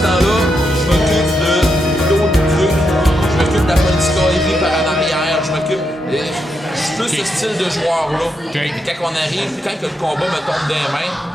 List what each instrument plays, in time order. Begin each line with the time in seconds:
Already playing: fingered electric bass F2, steel-string acoustic guitar B3 D#4 B4, grand piano B3 D#4 F4 G#4 B4, lead electric guitar B4
0.02 grand piano D#4 F4 G#4 B4, shaker
0.20 fingered electric bass F2, steel-string acoustic guitar G#3 B3 D#4 B4, kick, snare, hi-hat pedal, open hi-hat, shaker
0.38 grand piano D#4 F4 G#4 B4, floor tom, shaker
0.55 fingered electric bass C#2, steel-string acoustic guitar B3 D#4 B4, hi-hat pedal, open hi-hat
0.73 open hi-hat, shaker
0.91 fingered electric bass D#2, steel-string acoustic guitar D#3 F#3 D#4 F4 A#4, grand piano D#3 F#3 D#4 F4 A#4, lead electric guitar D#5, kick, hi-hat pedal, open hi-hat, shaker
1.09 hi-hat pedal, shaker
1.26 steel-string acoustic guitar D#4 F4 A#4, hi-hat pedal, open hi-hat, shaker
1.45 grand piano D#4 F4 F#4 A#4, shaker
1.62 fingered electric bass D#2, steel-string acoustic guitar F#3 D#4 F4 A#4, kick, snare, hi-hat pedal, open hi-hat, shaker
1.80 shaker
1.98 fingered electric bass D#2, grand piano F#3 D#4 F4 C#5, steel-string acoustic guitar D#4 F4 A#4, hi-hat pedal, open hi-hat, shaker
2.16 shaker
2.34 fingered electric bass D#2, steel-string acoustic guitar D#3 F#3 D#4 F4 A#4, grand piano F#3 D#4 F4 A#4, kick, hi-hat pedal, open hi-hat, shaker
2.51 shaker
2.69 fingered electric bass D#2, steel-string acoustic guitar D#4 F4 A#4, floor tom, hi-hat pedal, open hi-hat, shaker
2.88 grand piano D#4 F4 F#4 C#5, shaker
3.04 fingered electric bass D#2, steel-string acoustic guitar F#3 D#4 F4 A#4, kick, high tom, shaker
3.23 grand piano D#4 F4 F#4 G#4, mid tom, shaker
3.40 fingered electric bass C#2, steel-string acoustic guitar D#4 F4 A#4, mid tom
3.58 floor tom, shaker
3.73 fingered electric bass D#2, grand piano D#2 F#3 D#4, steel-string acoustic guitar D#3 F#3, lead electric guitar D#5, kick, crash, shaker
3.79 steel-string acoustic guitar D#4 F4, grand piano F4
3.85 steel-string acoustic guitar A#4